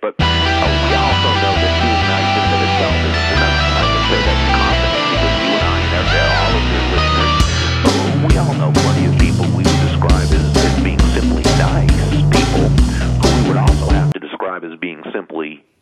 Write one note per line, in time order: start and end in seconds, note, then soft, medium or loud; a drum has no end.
0.20 0.64 E2 medium
0.20 0.42 E3 medium
0.20 0.42 G3 medium
0.20 0.43 B3 medium
0.20 0.43 E4 medium
0.20 0.44 B4 medium
0.42 0.64 E3 medium
0.42 0.65 G3 medium
0.42 0.65 B3 medium
0.42 0.66 E4 medium
0.42 0.66 G4 medium
0.65 1.09 D2 medium
0.65 0.87 E3 medium
0.65 0.87 G3 medium
0.65 0.88 B3 medium
0.65 0.88 E4 medium
0.87 1.09 E3 medium
0.87 1.10 G3 medium
0.87 1.10 B3 medium
0.87 1.10 E4 medium
0.87 1.11 G4 medium
1.10 1.54 F#2 medium
1.10 1.32 E3 medium
1.10 1.32 G3 medium
1.10 1.33 B3 medium
1.10 1.33 E4 medium
1.10 1.33 B4 medium
1.32 1.54 E3 medium
1.32 1.54 G3 medium
1.32 1.55 B3 medium
1.32 1.55 E4 medium
1.32 1.56 G4 medium
1.55 1.99 E2 medium
1.55 1.77 E3 medium
1.55 1.77 G3 medium
1.55 1.77 B3 medium
1.55 1.78 E4 medium
1.77 1.99 E3 medium
1.77 1.99 G3 medium
1.77 2.00 B3 medium
1.77 2.01 E4 medium
1.77 2.01 G4 medium
2.00 2.44 G2 medium
2.00 2.22 E3 medium
2.00 2.22 G3 medium
2.00 2.23 B3 medium
2.00 2.23 E4 medium
2.00 2.89 G4 medium
2.22 2.44 E3 medium
2.22 2.45 G3 medium
2.22 2.45 B3 medium
2.22 2.46 E4 medium
2.44 2.89 F#2 medium
2.44 2.67 E3 medium
2.44 2.67 G3 medium
2.44 2.67 B3 medium
2.44 2.68 E4 medium
2.67 2.90 E3 medium
2.67 2.90 G3 medium
2.67 2.90 B3 medium
2.67 2.91 E4 medium
2.90 3.34 E2 medium
2.90 3.11 E3 medium
2.90 3.12 G3 medium
2.90 3.12 B3 medium
2.90 3.13 E4 medium
3.12 3.34 E3 medium
3.12 3.34 G3 medium
3.12 3.35 B3 medium
3.12 3.35 E4 medium
3.12 3.35 A5 medium
3.34 3.79 D2 medium
3.34 3.57 E3 medium
3.34 3.57 G3 medium
3.34 3.58 B3 medium
3.34 3.58 E4 medium
3.34 3.58 G5 medium
3.58 3.79 E3 medium
3.58 3.80 G3 medium
3.58 3.80 B3 medium
3.58 3.81 E4 medium
3.58 3.81 E5 medium
3.79 4.24 A1 medium
3.79 4.00 A2 medium
3.79 4.01 E3 medium
3.79 4.01 A3 medium
3.79 4.02 C4 medium
3.79 4.02 E4 loud
3.79 4.03 D5 medium
4.02 4.22 A2 medium
4.02 4.23 E3 medium
4.02 4.23 A3 medium
4.02 4.24 C4 medium
4.02 4.24 E4 medium
4.02 4.25 B4 medium
4.24 4.69 C2 medium
4.24 4.46 A2 medium
4.24 4.46 E3 medium
4.24 4.47 A3 medium
4.24 4.47 C4 medium
4.24 4.47 E4 medium
4.24 4.48 A4 medium
4.47 4.68 A2 medium
4.47 4.69 E3 medium
4.47 4.69 A3 medium
4.47 4.69 C4 medium
4.47 4.70 E4 medium
4.47 4.70 G4 medium
4.70 4.91 B1 medium
4.70 4.90 A2 medium
4.70 4.91 E3 medium
4.70 4.91 A3 medium
4.70 4.92 C4 medium
4.70 4.92 E4 medium
4.70 4.94 E4 medium
4.92 5.13 A2 medium
4.92 5.13 E3 medium
4.92 5.14 A3 medium
4.92 5.14 C4 medium
4.92 5.16 D4 medium
4.92 5.14 E4 medium
5.14 5.36 A1 medium
5.14 5.36 A2 medium
5.14 5.36 E3 medium
5.14 5.37 A3 medium
5.14 5.37 C4 medium
5.14 5.37 E4 medium
5.14 5.60 E4 medium
5.37 5.59 A2 medium
5.37 5.58 E3 medium
5.37 5.59 A3 medium
5.37 5.59 C4 medium
5.37 5.59 E4 medium
5.37 muted fingered electric bass stroke soft
5.59 6.04 E1 medium
5.59 5.80 E3 medium
5.59 5.81 G3 medium
5.59 5.81 B3 medium
5.59 5.82 E4 medium
5.82 6.03 E3 medium
5.82 6.04 G3 medium
5.82 6.04 B3 medium
5.82 6.05 E4 medium
6.04 6.49 G1 medium
6.04 6.26 E3 medium
6.04 6.27 G3 medium
6.04 6.28 B3 medium
6.04 6.28 E4 medium
6.04 6.50 G5 loud
6.28 6.49 E3 medium
6.28 6.49 G3 medium
6.28 6.50 B3 medium
6.28 6.50 E4 medium
6.50 6.94 B1 medium
6.50 6.72 B2 medium
6.50 6.72 D#3 medium
6.50 6.72 F#3 medium
6.50 6.73 B3 medium
6.50 6.73 D#4 medium
6.73 6.93 B2 medium
6.73 6.94 D#3 medium
6.73 6.94 F#3 medium
6.73 6.95 B3 medium
6.73 6.95 D#4 medium
6.95 7.39 D#2 medium
6.95 7.16 B2 medium
6.95 7.17 D#3 medium
6.95 7.17 F#3 medium
6.95 7.17 B3 medium
6.95 7.18 D#4 medium
6.95 7.19 D#5 medium
7.18 7.39 B2 medium
7.18 7.39 D#3 medium
7.18 7.39 F#3 medium
7.18 7.39 B3 medium
7.18 7.40 D#4 medium
7.18 7.41 D5 medium
7.40 7.84 E2 medium
7.40 7.60 E2 medium
7.40 7.61 B2 medium
7.40 kick loud
7.40 crash medium
7.62 7.83 E2 medium
7.62 7.83 B2 medium
7.84 8.05 E2 medium
7.84 8.29 G2 medium
7.84 8.05 C#3 medium
7.84 snare loud
7.84 open hi-hat soft
8.07 8.28 E2 medium
8.07 8.28 C#3 medium
8.30 8.50 E2 medium
8.30 8.74 B2 medium
8.30 8.50 D3 medium
8.30 kick loud
8.30 open hi-hat soft
8.53 8.73 E2 medium
8.53 8.73 D3 medium
8.74 8.95 E2 medium
8.74 9.18 F#2 medium
8.74 8.95 C#3 medium
8.74 snare loud
8.74 open hi-hat soft
8.97 9.17 E2 medium
8.97 9.18 C#3 medium
9.19 9.40 E2 medium
9.19 9.63 G2 medium
9.19 9.40 B2 medium
9.19 kick loud
9.19 open hi-hat soft
9.43 9.63 E2 medium
9.43 9.63 B2 medium
9.64 10.08 E2 medium
9.64 9.85 E2 medium
9.64 9.85 C#3 medium
9.64 snare medium
9.64 open hi-hat soft
9.87 10.07 E2 medium
9.87 10.08 C#3 medium
10.09 10.53 D2 medium
10.09 10.30 E2 medium
10.09 10.30 D3 medium
10.09 kick loud
10.09 open hi-hat soft
10.32 10.52 E2 medium
10.32 10.53 D3 medium
10.32 kick medium
10.54 10.98 C2 medium
10.54 10.74 E2 medium
10.54 10.75 C#3 medium
10.54 snare loud
10.54 open hi-hat soft
10.78 10.97 E2 medium
10.78 10.97 C#3 medium
10.99 11.43 B1 medium
10.99 11.20 E2 medium
10.99 11.20 B2 medium
10.99 kick loud
10.99 open hi-hat soft
11.22 11.42 E2 medium
11.22 11.42 B2 medium
11.44 11.88 A1 medium
11.44 11.64 E2 medium
11.44 11.65 C#3 medium
11.44 snare loud
11.44 open hi-hat soft
11.67 11.87 E2 medium
11.67 11.87 C#3 medium
11.88 12.32 G1 medium
11.88 12.09 E2 medium
11.88 12.09 D3 medium
11.88 kick loud
11.88 open hi-hat soft
12.11 12.31 E2 medium
12.11 12.32 D3 medium
12.33 12.77 A1 medium
12.33 12.53 E2 medium
12.33 12.54 C#3 medium
12.33 snare loud
12.33 open hi-hat soft
12.56 12.76 E2 medium
12.56 12.76 C#3 medium
12.78 13.22 B1 medium
12.78 12.98 E2 medium
12.78 12.99 B2 medium
12.78 kick loud
12.78 open hi-hat soft
13.01 13.21 E2 medium
13.01 13.21 B2 medium
13.22 13.44 C2 medium
13.22 13.43 E2 medium
13.22 13.43 C#3 medium
13.22 snare medium
13.22 open hi-hat soft
13.45 13.66 E2 medium
13.45 13.66 C#3 medium
13.67 13.89 D2 medium
13.67 13.88 E2 medium
13.67 13.88 D3 medium
13.67 kick loud
13.67 open hi-hat soft
13.90 14.10 E2 medium
13.90 14.11 D3 medium
13.90 kick medium